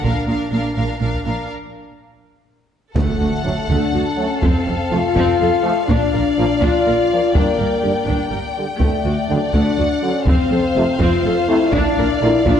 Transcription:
0.03 0.11 A#1 soft
0.03 0.12 A#2 medium
0.03 0.28 D4 soft
0.03 0.26 A#4 soft
0.03 0.27 F5 soft
0.03 taiko medium
0.27 0.36 A#1 soft
0.27 0.36 A#2 soft
0.27 0.51 D4 soft
0.27 0.50 A#4 soft
0.27 0.51 F5 soft
0.51 0.60 A#1 soft
0.51 0.61 A#2 soft
0.51 0.76 D4 soft
0.51 0.75 A#4 soft
0.51 0.74 F5 soft
0.75 0.85 A#1 soft
0.75 0.85 A#2 soft
0.75 0.99 D4 soft
0.75 0.99 A#4 soft
0.75 1.00 F5 soft
1.00 1.09 A#1 soft
1.00 1.09 A#2 soft
1.00 1.23 D4 soft
1.00 1.24 A#4 soft
1.00 1.24 F5 soft
1.14 taiko soft
1.25 1.34 A#1 soft
1.25 1.34 A#2 soft
1.25 1.49 D4 soft
1.25 1.49 A#4 soft
1.25 1.49 F5 soft
2.95 3.04 D2 medium
2.95 3.65 D3 medium
2.95 3.65 A3 medium
2.95 3.19 A3 soft
2.95 5.84 A4 soft
2.95 4.38 F#5 soft
2.95 taiko medium
2.95 impact medium
3.20 3.28 D2 soft
3.20 3.29 F#4 soft
3.44 3.53 D2 soft
3.44 3.53 F#3 soft
3.44 3.52 A3 soft
3.44 3.54 D4 soft
3.69 3.77 D2 medium
3.69 3.78 D2 medium
3.69 3.93 A3 medium
3.69 4.17 D4 medium
3.69 taiko medium
3.94 4.02 D2 soft
3.94 4.03 F#4 soft
4.16 4.25 F#3 medium
4.16 4.25 A3 soft
4.16 4.43 C#4 medium
4.42 4.51 F1 medium
4.42 4.50 F2 medium
4.42 4.66 C4 medium
4.42 4.92 C4 medium
4.42 7.31 F5 soft
4.42 taiko medium
4.66 4.76 F1 soft
4.66 4.74 F2 soft
4.66 4.76 A4 medium
4.90 5.00 F1 soft
4.90 4.99 F2 soft
4.90 5.00 F3 medium
4.90 4.99 A3 medium
4.90 4.99 F4 soft
4.90 5.89 F4 loud
5.16 5.24 F1 medium
5.16 5.24 F2 medium
5.16 5.38 C4 medium
5.16 taiko medium
5.40 5.48 F1 soft
5.40 5.48 F2 soft
5.40 5.49 A4 medium
5.63 5.72 F3 medium
5.63 5.72 A3 medium
5.88 5.97 A#1 medium
5.88 5.98 A#2 medium
5.88 6.60 D4 loud
5.88 6.12 D4 medium
5.88 8.61 D5 medium
5.88 taiko loud
6.14 6.22 A#1 soft
6.14 6.22 A#2 medium
6.14 6.22 A#4 soft
6.38 6.46 A#1 medium
6.38 6.46 A#2 medium
6.38 6.46 F3 medium
6.38 6.46 A#3 medium
6.38 6.46 F4 soft
6.62 6.70 A#1 medium
6.62 6.70 A#2 medium
6.62 6.85 D4 medium
6.62 7.34 F4 loud
6.62 taiko medium
6.86 6.95 A#1 soft
6.86 6.95 A#2 soft
6.86 6.94 A#4 soft
7.12 7.20 F3 medium
7.12 7.21 A#3 medium
7.35 7.43 G1 medium
7.35 7.44 G2 medium
7.35 8.57 A#3 medium
7.35 7.57 D4 medium
7.35 9.54 G5 medium
7.35 taiko medium
7.59 7.67 G1 soft
7.59 7.68 G2 soft
7.59 7.67 A#4 soft
7.82 7.91 G1 soft
7.82 7.92 G2 soft
7.82 7.93 D3 soft
7.82 7.93 G3 soft
7.82 7.90 G4 soft
8.06 8.15 G1 medium
8.06 8.16 G2 soft
8.06 8.30 D4 soft
8.06 taiko medium
8.30 8.39 G1 soft
8.30 8.40 G2 soft
8.30 8.38 A#4 soft
8.58 8.66 D3 soft
8.58 8.66 G3 soft
8.78 8.89 D2 medium
8.78 9.02 A3 medium
8.78 9.49 A3 medium
8.78 10.22 D5 soft
8.78 taiko medium
9.05 9.13 D2 soft
9.05 9.13 F#4 soft
9.29 9.38 D2 soft
9.29 9.39 D3 medium
9.29 9.39 F#3 soft
9.29 9.38 D4 soft
9.53 9.62 D2 medium
9.53 9.77 A3 medium
9.53 10.02 D4 medium
9.53 10.28 F#5 medium
9.53 taiko medium
9.78 9.86 D2 soft
9.78 9.86 F#4 soft
10.02 10.11 D3 medium
10.02 10.11 F#3 medium
10.02 10.27 C#4 medium
10.26 10.35 F1 medium
10.26 10.35 F2 medium
10.26 10.50 C4 medium
10.26 10.99 C4 medium
10.26 11.73 C5 medium
10.26 12.59 F5 medium
10.26 taiko medium
10.51 10.59 F1 soft
10.51 10.59 F2 medium
10.51 10.60 A4 medium
10.76 10.84 F1 medium
10.76 10.84 F2 soft
10.76 10.84 C3 medium
10.76 10.85 A3 medium
10.76 10.84 F4 soft
11.00 11.08 F1 medium
11.00 11.08 F2 medium
11.00 11.23 C4 medium
11.00 11.49 F4 loud
11.00 taiko medium
11.24 11.32 F1 soft
11.24 11.32 F2 medium
11.24 11.34 A4 medium
11.47 11.57 C3 medium
11.47 11.57 A3 medium
11.47 11.72 E4 medium
11.73 11.81 A#1 medium
11.73 11.81 A#2 medium
11.73 12.21 D4 loud
11.73 11.96 D4 medium
11.73 12.59 D5 medium
11.73 taiko loud
11.97 12.05 A#1 medium
11.97 12.06 A#2 medium
11.97 12.06 A#4 medium
12.21 12.30 A#1 medium
12.21 12.30 A#2 medium
12.21 12.30 D3 medium
12.21 12.31 A#3 medium
12.21 12.46 E4 loud
12.21 12.31 F4 medium
12.45 12.54 A#1 medium
12.45 12.54 A#2 medium
12.45 12.59 D4 medium
12.45 12.59 F4 loud
12.45 taiko medium

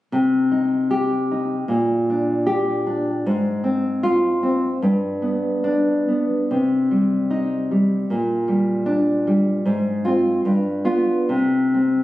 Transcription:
0.12 1.68 C3 medium
0.52 1.30 D#4 soft
0.91 1.55 G4 medium
1.31 1.71 D#4 soft
1.68 3.21 A#2 medium
2.10 2.85 D4 medium
2.47 3.09 G4 medium
2.87 3.26 D4 medium
3.26 4.80 G#2 medium
3.64 4.42 C4 medium
4.03 4.67 F4 medium
4.43 4.83 C4 medium
4.82 6.47 G2 medium
5.22 6.07 B3 medium
5.64 6.34 D4 medium
6.08 6.51 B3 soft
6.51 8.07 C3 medium
6.91 7.70 G3 soft
7.31 7.94 D#4 medium
7.71 8.11 G3 soft
8.10 9.60 A#2 medium
8.48 9.26 G3 medium
8.86 9.48 D4 medium
9.27 9.65 G3 medium
9.66 10.42 G#2 medium
10.05 10.41 C4 medium
10.05 10.40 F4 medium
10.45 11.27 G2 medium
10.85 11.25 B3 medium
10.85 11.25 F4 medium
11.29 12.04 C3 medium
11.74 12.04 C4 soft

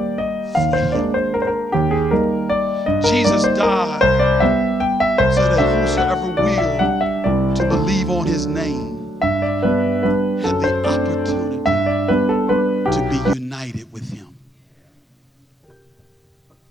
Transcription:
0.00 0.53 G3 soft
0.00 0.53 A#3 soft
0.00 0.53 G4 soft
0.00 0.18 D5 medium
0.18 0.56 D#5 medium
0.55 0.94 D#2 soft
0.55 0.74 F5 medium
0.73 0.94 C5 medium
0.92 1.69 G#3 soft
0.92 1.69 A#3 soft
0.92 1.69 D4 soft
0.92 1.14 D5 medium
1.14 1.34 C5 medium
1.34 1.41 A#4 medium
1.42 1.48 C5 medium
1.47 1.73 A#4 medium
1.72 2.11 D#2 medium
1.72 1.92 G4 medium
1.91 2.11 G#4 medium
2.11 2.84 G3 soft
2.11 2.84 A#3 soft
2.11 2.84 D#4 soft
2.11 2.50 A#4 medium
2.49 2.87 D5 medium
2.86 3.24 G2 medium
2.86 3.05 D#5 medium
3.04 3.24 A#4 medium
3.25 3.99 G3 soft
3.25 3.99 A#3 soft
3.25 3.99 D#4 soft
3.25 3.45 D5 medium
3.44 3.64 C5 medium
3.63 4.01 A#4 medium
4.01 4.40 C2 medium
4.01 4.20 C5 loud
4.19 4.40 D5 medium
4.40 5.16 G3 soft
4.40 5.16 B3 soft
4.40 5.16 G4 soft
4.40 4.81 E5 medium
4.80 5.00 G5 medium
5.00 5.19 E5 medium
5.18 5.57 C2 medium
5.18 5.38 C5 loud
5.37 5.58 D5 medium
5.58 6.36 A3 soft
5.58 6.36 D4 soft
5.58 6.36 F#4 medium
5.58 5.99 E5 medium
5.97 6.38 F#5 medium
6.37 6.79 B1 medium
6.37 6.58 D5 medium
6.58 6.80 E5 medium
6.79 7.22 G3 soft
6.79 7.22 D4 soft
6.79 7.22 G4 soft
6.79 7.03 F#5 medium
7.01 7.25 E5 medium
7.24 7.71 C2 soft
7.24 7.69 G3 soft
7.24 7.69 C4 soft
7.24 7.69 E4 soft
7.24 7.60 D5 medium
7.60 7.72 C5 medium
7.70 8.22 D2 medium
7.70 8.74 A4 medium
8.25 9.19 F#3 soft
8.25 9.19 A3 soft
8.25 9.19 D4 soft
9.22 9.63 G2 medium
9.22 9.43 E5 medium
9.42 9.64 D5 medium
9.63 10.02 G3 soft
9.63 10.02 B3 soft
9.63 10.02 D4 soft
9.63 10.01 B4 medium
10.03 10.41 G3 soft
10.03 10.41 B3 soft
10.03 10.42 D4 soft
10.03 10.44 B4 medium
10.44 10.84 F#2 medium
10.44 10.64 A4 medium
10.64 10.85 C5 medium
10.84 11.23 A3 soft
10.84 11.23 C4 soft
10.84 11.23 D4 medium
10.84 11.46 D5 medium
11.28 11.63 A3 soft
11.28 11.64 C4 soft
11.28 11.64 D4 soft
11.66 12.07 G2 medium
11.66 11.86 E5 medium
11.86 12.08 D5 medium
12.08 12.46 G3 soft
12.08 12.46 B3 soft
12.08 12.47 D4 medium
12.08 12.30 B4 medium
12.29 12.49 A4 medium
12.49 12.84 G3 soft
12.49 12.84 B3 soft
12.49 12.84 D4 soft
12.49 12.87 B4 medium
12.86 13.25 B1 medium
12.86 13.26 G4 medium
13.25 13.33 G3 soft
13.25 13.33 D4 medium
13.25 13.33 B4 medium

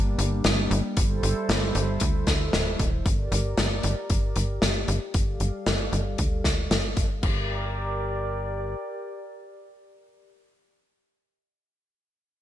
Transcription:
0.00 0.16 G1 medium
0.00 3.02 G3 medium
0.00 0.95 A#3 medium
0.00 0.95 D4 medium
0.19 0.42 G1 medium
0.19 closed hi-hat medium
0.44 0.68 G1 medium
0.44 snare loud
0.44 closed hi-hat medium
0.71 0.83 G1 loud
0.71 closed hi-hat medium
0.97 1.21 G1 medium
0.97 3.04 E4 medium
0.97 3.04 A4 medium
0.97 3.04 C5 medium
0.97 3.04 E5 medium
0.97 kick loud
0.97 closed hi-hat loud
1.23 1.35 G1 medium
1.23 closed hi-hat medium
1.49 1.73 G1 medium
1.49 snare loud
1.49 closed hi-hat loud
1.75 1.99 G1 loud
1.75 closed hi-hat medium
2.00 2.25 D2 medium
2.00 kick loud
2.00 closed hi-hat loud
2.27 2.51 D2 medium
2.27 kick medium
2.27 snare medium
2.27 closed hi-hat medium
2.53 2.77 D1 medium
2.53 snare loud
2.53 closed hi-hat loud
2.79 3.03 D1 loud
2.79 kick loud
2.79 closed hi-hat medium
3.06 3.29 G1 loud
3.06 7.19 G4 medium
3.06 5.12 A#4 medium
3.06 5.12 D5 medium
3.06 kick loud
3.06 closed hi-hat medium
3.32 3.55 G1 medium
3.32 closed hi-hat medium
3.58 3.81 G1 loud
3.58 snare loud
3.58 closed hi-hat loud
3.83 3.96 G1 medium
3.83 closed hi-hat medium
4.10 4.34 G1 medium
4.10 kick loud
4.10 closed hi-hat medium
4.36 4.60 G1 medium
4.36 closed hi-hat medium
4.62 4.86 G1 medium
4.62 snare loud
4.62 closed hi-hat loud
4.88 5.00 G1 loud
4.88 closed hi-hat medium
5.14 5.38 G1 medium
5.14 7.21 G3 medium
5.14 7.21 A4 medium
5.14 7.21 D5 medium
5.14 7.21 F5 medium
5.14 kick loud
5.14 closed hi-hat medium
5.40 5.52 G1 medium
5.40 closed hi-hat medium
5.66 5.90 G1 loud
5.66 snare loud
5.66 closed hi-hat medium
5.93 6.16 G1 medium
5.93 closed hi-hat medium
6.18 6.42 D2 medium
6.18 kick loud
6.18 closed hi-hat medium
6.44 6.68 D2 medium
6.44 kick medium
6.44 snare medium
6.44 closed hi-hat medium
6.71 6.94 G1 medium
6.71 snare loud
6.71 closed hi-hat medium
6.97 7.21 G1 medium
6.97 kick medium
6.97 closed hi-hat medium
7.23 8.76 G1 medium
7.23 10.30 G4 medium
7.23 10.30 A#4 medium
7.23 10.30 D5 medium
7.23 kick loud
7.23 crash medium

